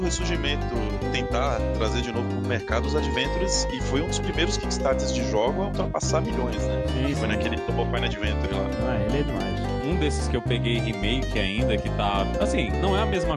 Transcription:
Already playing: B1 C3 F#3 A3 D4 E4 F#4
0.07 E4
0.18 A1 C3 F#3 A3 D4 F#4
0.35 F4
0.45 G1 D3 F3 B3 D4 F4
0.49 G4
0.61 G4
0.74 G1 D3 F3 B3 D4 G4
0.90 D4 G4 G#4
0.94 B3
1.01 G#1 D3 F3 B3 D4 G4 B4
1.05 G4
1.30 B1 D3 F3 B3 D4 G4
1.46 C5
1.58 C2 C3 G3 A#3 D#4 G4
1.75 A#4
1.85 C3 G3 A#3 D#4 G4
2.02 A#3 D#4 G4
2.14 G2 C3 G3 A#3 D#4 G4
2.30 F4
2.44 C3 G3 A#3 D#4 G4
2.59 G4
2.68 D2 D3 F3 C4 D4 G#4 A#4
2.84 G#4
2.98 D3 F3 C4 D4 G#4
3.13 C4 D4 G#4 A#4
3.24 G#1 D3 F3 C4 D4 G#4 C5
3.53 D3 F3 C4 D4 G#4
3.69 B4
3.79 G1 D3 F3 B3 D4 G4 G#4
3.96 G#4
4.07 G1 D3 F3 B3 D4 G4
4.23 B3 D4 G4
4.33 G#1 D3 F3 B3 D4 G4 G#4
4.51 G4
4.63 B1 D3 F3 B3 D4 G4
4.80 C5
4.91 C2 C3 G3 A#3 D#4 G4
5.19 C3 G3 A#3 D#4 G4
5.35 A#3 D#4 G4
5.46 G1 C3 G3 A#3 D#4 F4 G4
5.74 C3 G3 A#3 D#4 G4
6.02 C2 C3 G3 A#3 D#4 G4
6.09 G4
6.25 A#4
6.30 A#1 C3 G3 A#3 D#4 G4
6.48 A#3 D#4 G4
6.52 C5
6.57 C2 C3 G3 A#3 D#4 G4
6.84 D2 C3 G3 D5
6.88 A#3 D#4 G4
7.04 D#5
7.13 D#2 D#3 A#3 C#4 F4 G4 A#4 C#5
7.32 C5
7.42 D#3 A#3 C#4 G4 A#4
7.57 C#4 G4 A#4
7.68 A#1 D#3 A#3 C#4 G4 A#4
7.97 D#3 A#3 C#4 G4 A#4
8.12 D#4
8.23 D2 D3 A3 C4 D4 F#4 A4
8.44 B4
8.51 C2 D3 A3 C4 F#4 A4
8.69 C4 F#4 A4 C5
8.79 B1 D3 A3 C4 F#4 A4
9.07 A1 D3 A3 C4 F#4 A4
9.12 D5
9.28 E5
9.35 G1 D3 F3 B3 D4 F4 G4
9.40 D5
9.57 C5
9.64 D3 F3 B3 D4 G4
9.69 B4
9.80 B3 D4 G4
9.91 D2 D3 F3 B3 D4 G4
10.19 D3 F3 B3 D4 F4 G4
10.45 C2 C3 G3 A#3 D#4 G4
10.74 C3 G3 A#3 D#4 G4
10.79 G5
10.91 A#3 D#4 G4 F5
11.01 G1 C3 G3 A#3 D#4 G4
11.22 D#5
11.31 C3 G3 A#3 D#4 G4
11.36 D5
11.57 C2 C3 F3 C4 D#4 F4 G#4
11.61 C5
11.78 D#5
11.84 G#1 C3 F3 C4 D#4 G#4
12.02 C4 D#4 G#4
12.13 A#1 C3 F3 C4 D#4 G#4
12.19 D5
12.34 C5
12.41 C2 C3 F3 C4 D#4 G#4
12.68 D2 D3 A3 C4 F#4 A4
12.74 A4
12.87 B4
12.97 D3 A3 C4 F#4 A4
13.13 C4 F#4 A4 C5
13.23 A1 D3 A3 C4 E4 F#4 A4

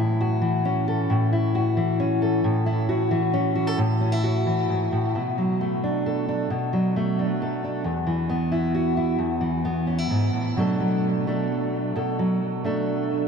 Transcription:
Already playing: A2 E3 E4
0.21 F#4
0.41 E3
0.65 C#4
0.88 A4
1.10 A2
1.33 E4
1.55 F#4
1.77 E3
2.00 C#4
2.22 A4
2.44 A2
2.66 E4
2.89 F#4
3.11 E3
3.33 C#4
3.55 F#4
3.67 A4
3.78 A2
4.01 C#4
4.12 E4
4.23 F#4
4.46 E3
4.69 G#2
4.92 A2
5.15 B2
5.38 F#3
5.61 A3
5.84 D4
6.06 A4
6.29 D4
6.50 B2
6.73 F#3
6.96 A3
7.19 D4
7.42 A4
7.64 D4
7.84 E2
8.07 E3
8.29 B3
8.52 E4
8.75 F#4
8.97 E4
9.19 E2
9.41 E3
9.65 B3
9.87 C#4
9.98 E4
10.10 G#2
10.33 A2
10.56 B2 F#3 A3 D4 A4
10.80 F#3
11.27 A3 D4 A4
11.96 B2 A4
12.19 F#3
12.64 A3 D4 A4

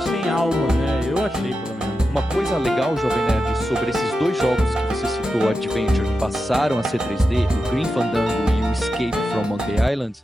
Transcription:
0.05 E3 A#3 D4 G4 A#4 E5 G5, pandeiro, maracas, surdo
0.23 A#3 D4 F4 G4 A#4 E5 G5, pandeiro, tamborim, maracas
0.37 E4, muted cavaquinho stroke, pandeiro, maracas
0.51 A#3 D4 G4 A#4 E5 G5, pandeiro, maracas, surdo
0.69 E3 D4 A#4 E5 G5, pandeiro, tamborim, maracas, surdo
0.87 A#4 E5 G5, pandeiro, maracas
1.01 A#3 D4 G4, muted cavaquinho stroke, pandeiro, maracas
1.16 A#4 E5 G5, pandeiro, tamborim, maracas, surdo
1.34 A2 G3 C#4 E4 G4 A4 C#5 G5, pandeiro, tamborim, maracas, surdo
1.51 A4 C#5 G5, pandeiro, maracas
1.66 pandeiro, maracas
1.81 G3 C#4 E4 A4 C#5 G5, pandeiro, tamborim, maracas, surdo
2.00 E3, pandeiro, maracas, surdo
2.16 A4 C#5 G5, pandeiro, tamborim, maracas
2.30 G3 C#4 E4 G4 A4 C#5 G5, pandeiro, tamborim, maracas
2.45 A4 C#5 G5, pandeiro, maracas, surdo
2.64 D3 A3 C4 D4 F4 A4 C5 F5, pandeiro, maracas, surdo
2.81 A4 C5 F5, pandeiro, tamborim, maracas
2.96 A4, muted cavaquinho stroke, pandeiro, surdo
3.10 A3 C4 F4 A4 C5 F5, pandeiro, maracas, surdo
3.29 A2 D4 A4 C5 F5, pandeiro, tamborim, maracas, surdo
3.45 A4 C5 F5, pandeiro, maracas
3.59 A3 C4 F4 A#4, muted cavaquinho stroke, pandeiro, maracas
3.75 A4 C5 F5, pandeiro, tamborim, maracas, surdo
3.93 D3 A3 C4 D4 F4 A4 C5 F5, pandeiro, tamborim, maracas, surdo
4.10 G4 A4 C5 F5, pandeiro, maracas
4.25 pandeiro
4.39 A3 C4 F4 A4 A#4 C5 F5, pandeiro, tamborim, maracas, surdo
4.58 A2 A4, pandeiro, maracas, surdo
4.75 A4 C5 F5, pandeiro, tamborim, maracas
4.89 A3 C4 D4 F4 G4 A4 C5 F5, pandeiro, tamborim
5.03 A4 C5 F5, pandeiro, maracas, surdo
5.22 C3 G3 A#3 D#4 A#4 C5 D#5, pandeiro, maracas, surdo
5.40 G3 A#3 D#4 A4 A#4 C5 D#5, pandeiro, tamborim, maracas
5.53 G4, muted cavaquinho stroke, pandeiro, maracas
5.68 A#4 C5 D#5, pandeiro, maracas, surdo
5.87 G2 G3 A#3 D#4 A#4 C5 D#5, pandeiro, tamborim, maracas, surdo
6.04 A#4 C5 D#5, pandeiro, maracas
6.18 muted cavaquinho stroke, pandeiro, maracas
6.34 A#4 C5 D#5, pandeiro, tamborim, maracas, surdo
6.53 F2 D#3 A3 C4 F4 A4 C5 D#5, pandeiro, tamborim, maracas, surdo
6.70 A4 C5 D#5, pandeiro, maracas
6.83 D#3 A3 C4, pandeiro, tamborim
6.99 D#3 A3 C4 A4 C5 D#5, pandeiro, tamborim, maracas, surdo
7.17 C3, surdo, pandeiro, maracas
7.34 A4 C5 D#5, surdo, pandeiro, maracas
7.44 F4 A4
7.48 D#3 A3 C4 G4 A4 C5 D#5, pandeiro, maracas, surdo
7.63 A4 C5 D#5, pandeiro, maracas, surdo
7.81 A#2 F3 A3 D4 F4 A4 D5 F5 A#5, pandeiro, maracas, surdo
7.98 D5 F5 A#5, pandeiro, tamborim, maracas
8.12 A4, muted cavaquinho stroke, pandeiro, surdo
8.26 F3 A3 D5 F5 A#5, pandeiro, maracas, surdo
8.30 D4
8.45 F2 A4 D5 F5 A#5, pandeiro, tamborim, maracas, surdo
8.62 D5 F5 A#5, pandeiro, maracas
8.77 F3 A3 D4 A#4, muted cavaquinho stroke, pandeiro
8.92 D5 F5 A#5, pandeiro, tamborim, maracas, surdo
9.11 A#2 F3 A3 D4 A4 D5 F5 A#5, pandeiro, tamborim, maracas, surdo
9.29 D5 F5 A#5, pandeiro, maracas
9.44 pandeiro
9.58 F3 A3 D4 D5 F5 A#5, pandeiro, tamborim, maracas, surdo
9.77 F2, pandeiro, maracas, surdo

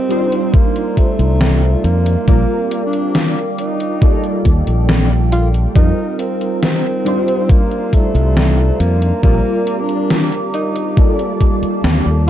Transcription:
Already playing: G3 C4 D#4 F4 A#4 F5
0.09 G3 D4 D#4 F4 C5 D5 A#5, closed hi-hat
0.32 closed hi-hat
0.54 A#3, kick, closed hi-hat
0.76 closed hi-hat
0.97 A3, kick, closed hi-hat
1.19 C2, closed hi-hat
1.41 snare, closed hi-hat
1.84 F2 A#3, closed hi-hat
2.06 closed hi-hat
2.26 A#1 G3 A#3 C4 F4 A#4 D5 G5 D6, kick, closed hi-hat
2.71 closed hi-hat
2.86 D4
2.93 closed hi-hat
3.15 snare, closed hi-hat
3.58 D#4, closed hi-hat
3.80 closed hi-hat
4.00 G3 A#3 F4 A4 D5, kick, closed hi-hat
4.24 closed hi-hat
4.45 D#2, kick, closed hi-hat
4.67 A#1, closed hi-hat
4.89 snare, closed hi-hat
5.32 F4, closed hi-hat
5.54 closed hi-hat
5.74 F2 G3 C4 D#4 F4 A#4, kick, closed hi-hat
6.19 C4, closed hi-hat
6.41 closed hi-hat
6.63 C4, snare, closed hi-hat
7.04 G3 D4 D#4 F4 C5 D5 F5 A#5, closed hi-hat
7.28 closed hi-hat
7.49 A#3, kick, closed hi-hat
7.72 closed hi-hat
7.93 A3, kick, closed hi-hat
8.15 C2, closed hi-hat
8.37 snare, closed hi-hat
8.80 F2 A#3, closed hi-hat
9.02 closed hi-hat
9.22 A#1 G3 A#3 C4 F4 G4 A#4 D5 F5 D6, kick, closed hi-hat
9.67 closed hi-hat
9.81 D4
9.89 closed hi-hat
10.10 snare, closed hi-hat
10.32 closed hi-hat
10.54 D#4, closed hi-hat
10.76 closed hi-hat
10.96 G3 A#3 F4 A4 D5 F5 A5, kick, closed hi-hat
11.19 closed hi-hat
11.41 kick, closed hi-hat
11.62 muted fingered electric bass stroke, closed hi-hat
11.84 D#2, snare, closed hi-hat
12.06 D#2

